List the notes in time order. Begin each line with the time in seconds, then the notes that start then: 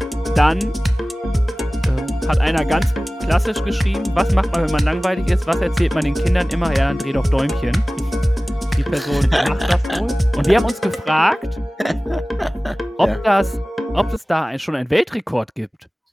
Already playing: A#4 F5 C#6
0.01 C#4 F4 G#4 A#4 C#5, cross-stick, shaker
0.08 A#1 F6, closed hi-hat
0.25 A#1 A#4, high conga, shaker
0.36 A#4, kick, shaker
0.50 A#1, cross-stick, shaker
0.61 G#1, closed hi-hat, high conga
0.75 G#1, shaker
0.85 finger snap, kick, shaker
0.99 A#1 F4, cross-stick, high conga
1.10 closed hi-hat
1.24 G#1, low conga
1.35 G#4, kick, high conga, shaker
1.48 cross-stick, shaker
1.59 A#1 F4 G#4 A#4 C#5, closed hi-hat
1.73 A#1, high conga, shaker
1.84 finger snap, kick, shaker
1.98 C#4 F4 G#4 A#4 C#5, cross-stick, shaker
2.08 A#1, closed hi-hat, high conga
2.22 A#1 A#4, shaker
2.33 A#4, kick, shaker
2.47 A#1, cross-stick, high conga, shaker
2.58 G#1 C#4, closed hi-hat
2.71 G#1, low conga, shaker
2.82 finger snap, kick, high conga, shaker
2.96 A#1 C#4 F4 G#4 A#4 C#5, cross-stick, low conga
3.07 closed hi-hat
3.21 G#1, high conga, shaker
3.31 G#4, kick, high conga, shaker
3.45 cross-stick, shaker
3.56 A#1 F4 G#4 A#4 C#5, closed hi-hat
3.70 A#1, high conga
3.81 finger snap, kick, shaker
3.94 C#4 F4 G#4 A#4 C#5, cross-stick, shaker
4.02 A#1 C#6, closed hi-hat, high conga
4.19 A#1 A#4, shaker
4.30 A#4, kick, shaker
4.43 A#1, cross-stick, high conga, shaker
4.54 G#1, closed hi-hat
4.68 G#1, shaker
4.79 finger snap, kick, high conga, shaker
4.93 A#1 F4, cross-stick
5.03 closed hi-hat
5.17 G#1, high conga, low conga
5.28 G#4, kick, shaker
5.42 cross-stick, shaker
5.53 A#1 F4 G#4 A#4 C#5, closed hi-hat, high conga
5.66 A#1
5.77 finger snap, kick, shaker
5.91 C#4 F4 G#4 A#4 C#5, cross-stick, high conga, shaker
6.02 A#1, closed hi-hat
6.16 A#1 A#4, shaker
6.26 A#4, kick, high conga, shaker
6.40 A#1, cross-stick, shaker
6.51 G#1, closed hi-hat
6.65 G#1, high conga, low conga, shaker
6.76 finger snap, kick, shaker
6.89 A#1 F4, cross-stick, low conga
7.00 closed hi-hat, high conga
7.14 G#1
7.25 G#4, kick, shaker
7.39 cross-stick, high conga, shaker
7.49 A#1 F4 G#4 A#4 C#5, closed hi-hat
7.63 A#1
7.74 finger snap, kick, high conga, shaker
7.88 C#4 F4 G#4 A#4 C#5, cross-stick, shaker
7.95 A#1 G#5, closed hi-hat
8.12 A#1 A#4, high conga, shaker
8.23 A#4, kick, shaker
8.37 A#1, cross-stick, shaker
8.48 G#1, closed hi-hat, high conga
8.61 G#1, shaker
8.72 finger snap, kick, shaker
8.86 A#1 F4, cross-stick, high conga
8.97 closed hi-hat
9.11 G#1, low conga
9.21 G#4, kick, high conga, shaker
9.35 cross-stick, shaker
9.46 A#1 F4 G#4 A#4 C#5, closed hi-hat, low conga
9.60 A#1, high conga, shaker
9.71 finger snap, kick, shaker
9.84 C#4 F4 G#4 A#4 C#5, cross-stick, shaker
9.95 A#1, closed hi-hat, high conga
10.09 A#1 A#4, shaker
10.20 A#4, kick, shaker
10.34 A#1, cross-stick, high conga, shaker
10.44 A#1 A#4, closed hi-hat
10.58 A#1 F4 G#4 A#4 C#5, low conga, shaker
10.69 cross-stick, high conga, shaker
10.83 F4 G#4 A#4 C#5, cross-stick, low conga, shaker
10.94 cross-stick, closed hi-hat
11.07 cross-stick, high conga
11.18 G#4 A#4, high conga
11.32 C#6, cross-stick
11.38 F5
11.43 A#1 F4 G#4 A#4 C#5
11.57 A#1, high conga
11.81 C#4 F4 G#4 A#4 C#5, cross-stick
11.92 A#1, high conga
12.06 A#1 A#4
12.17 A#4
12.30 A#1, cross-stick, high conga
12.41 G#1
12.55 G#1
12.66 high conga
12.79 A#1 F4, cross-stick
13.04 G#1, high conga, low conga
13.15 G#4
13.29 cross-stick
13.40 A#1 F4 G#4 A#4 C#5, high conga
13.53 A#1
13.78 C#4 F4 G#4 A#4 C#5, cross-stick, high conga
13.89 A#1
14.02 A#1 A#4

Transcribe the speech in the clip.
Dann ähm, hat einer ganz klassisch geschrieben, was macht man, wenn man langweilig ist? Was erzählt man den Kindern immer? Ja, dann dreh doch Däumchen. Die Person macht das wohl. Und wir haben uns gefragt, ob, Ja. das, ob es da ein, schon einen Weltrekord gibt